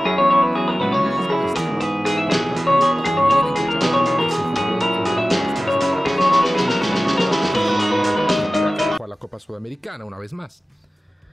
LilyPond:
<<
  \new Staff \with { instrumentName = "Clean electric guitar" } { \time 6/8 \key fis \mixolydian \tempo 4. = 80 gis'16 cis''16 cis''16 b'16 gis'16 ais'16 b'16 cis''8 ais'16 gis'8 | ais'8 b'8 gis'16 e''16 gis'8 r16 cis''8 ais'16 | gis'16 cis''16 cis''16 b'16 gis'16 ais'16 b'16 cis''8 ais'16 gis'8 | gis'8 ais'8 gis'16 e''16 gis'8 r16 cis''8 ais'16 |
gis'16 cis''16 cis''16 b'16 gis'16 ais'16 b'16 cis''8 ais'16 gis'8 | b'8 gis'16 b'8 b'16 dis''8 dis''16 e''16 dis''8 | }
  \new Staff \with { instrumentName = "Clean electric guitar" } { \time 6/8 \key fis \mixolydian << { <cis' e'>8 e'4 b16 cis'8. e'8 | gis'8 gis'4 gis'4 gis'8 | gis'8 gis'4 gis'4 gis'8 | cis'8 e'4 cis'4 e'8 |
cis'8 e'4 cis'4 e'8 | e'16 fis'16 dis'2 e'16 fis'16 | } \\ { fis,4 fis4 cis4 | e,4 e4 b,4 | e,4 e4 b,4 | fis,4 fis4 cis4 |
fis,4 fis4 cis4 | gis,4 gis4 dis4 | } >> }
  \new Staff \with { instrumentName = "Fingered electric bass" } { \clef bass \time 6/8 \key fis \mixolydian fis,16 e,4~ e,16 cis,8. fis16 r16 fis,16 | e,16 gis,4~ gis,16 b,,8 e,8 e,16 r16 | e,16 cis,4~ cis,16 b,,8. e16 r16 e,16 | fis,16 ais,4~ ais,16 cis,8 fis,8 fis,16 r16 |
fis,16 e,4~ e,16 cis,8. fis16 r16 fis,16 | gis,4~ gis,16 dis,16 dis,16 r16 gis,16 r16 dis,8 | }
  \new DrumStaff \with { instrumentName = "Drums" } \drummode { \time 6/8 r4. r4. | <hh bd>8 <hh bd>8 hh8 <hh sn>8 hh8 hh8 | <hh bd>8 <hh bd>8 hh8 <hh sn>8 hh8 hh8 | <hh bd>8 <hh bd>8 hh8 <hh sn>8 hh8 hh8 |
<bd sn>16 sn16 sn16 sn16 sn16 sn16 sn16 sn16 sn16 sn16 sn16 sn16 | <cymc bd>8 hh8 hh8 <hh bd sn>8 hh8 hh8 | }
>>